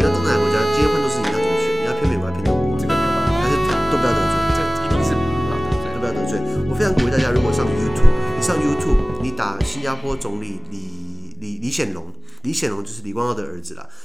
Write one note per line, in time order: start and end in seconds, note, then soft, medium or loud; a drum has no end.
0.00 1.65 F#2 loud
0.00 1.21 E3 medium
0.00 2.48 A3 medium
0.00 1.23 B3 medium
0.00 0.02 C#4 medium
0.00 0.92 C#4 medium
0.00 0.03 G#4 medium
0.00 0.93 G#4 loud
0.00 1.25 G#4 loud
0.00 2.41 B4 medium
0.00 2.42 E5 medium
0.00 2.42 G#5 medium
0.00 2.41 B5 medium
0.00 kick loud
0.00 closed hi-hat medium
0.82 kick medium
0.82 closed hi-hat medium
1.21 2.13 E3 medium
1.21 2.14 B3 medium
1.21 2.15 C#4 medium
1.21 2.14 A4 medium
1.21 clap loud
1.21 closed hi-hat medium
1.25 2.13 A4 loud
1.25 2.15 G#5 medium
1.65 2.02 G#2 loud
2.04 2.48 F2 medium
2.04 kick loud
2.04 closed hi-hat medium
2.44 3.24 E1 loud
2.44 3.36 D3 loud
2.44 3.36 G#3 loud
2.44 3.37 B3 medium
2.44 3.37 C#4 loud
2.44 3.38 F#4 loud
2.44 7.32 G#4 medium
2.44 7.32 C#5 medium
2.44 7.32 F#5 medium
2.44 7.32 C#6 medium
2.44 kick loud
2.44 closed hi-hat medium
2.89 3.32 E4 loud
3.27 4.05 G#1 medium
3.27 3.74 F#4 loud
3.27 kick medium
3.27 closed hi-hat medium
3.66 4.58 D3 medium
3.66 4.59 G#3 medium
3.66 4.59 B3 medium
3.66 4.60 C#4 medium
3.66 clap loud
3.66 closed hi-hat medium
3.71 4.97 E4 loud
3.71 4.60 F#4 medium
4.11 4.51 G#1 medium
4.50 4.87 F1 loud
4.50 kick loud
4.50 closed hi-hat medium
4.89 6.51 E1 loud
4.89 5.81 D3 medium
4.89 5.81 G#3 medium
4.89 5.82 B3 medium
4.89 5.82 C#4 medium
4.89 4.99 D#4 medium
4.89 kick loud
4.89 closed hi-hat medium
4.96 6.57 F#4 loud
5.00 5.86 E4 loud
5.72 kick medium
5.72 closed hi-hat medium
6.12 7.03 D3 medium
6.12 7.04 G#3 medium
6.12 7.04 B3 medium
6.12 7.05 C#4 medium
6.16 7.06 F#4 loud
6.56 6.92 F#1 loud
6.97 7.33 G1 medium
6.97 snare loud
7.18 snare loud
7.29 9.69 E3 medium
7.33 9.73 F#3 medium
7.33 9.71 A3 medium
7.33 9.73 A3 medium
7.33 9.73 B3 medium
7.33 9.73 E4 medium
7.33 9.73 G#4 medium
7.33 9.73 B4 medium
7.33 kick loud
7.33 crash medium
7.37 9.73 F#1 loud
7.37 9.74 F#4 medium
7.41 9.75 C#4 medium
7.41 9.77 G#4 loud
7.77 high tom medium
7.87 high tom medium
7.97 high tom medium
8.08 high tom medium
8.18 mid tom medium
8.28 mid tom medium
8.38 mid tom medium
8.48 mid tom medium
8.59 mid tom medium
8.69 mid tom medium
8.79 mid tom medium
8.89 mid tom medium
8.99 floor tom medium
9.10 floor tom medium
9.20 floor tom medium
9.61 kick loud
9.61 crash medium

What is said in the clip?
那东南亚国家今天换作是你要怎么选？你要偏美国还是偏中国？这个没有办法，还是都不要得罪。这一定是不要得罪，都不要得罪。我非常鼓励大家，如果上 YouTube，你上 YouTube，你打新加坡总理李李李显龙，李显龙就是李光耀的儿子啦。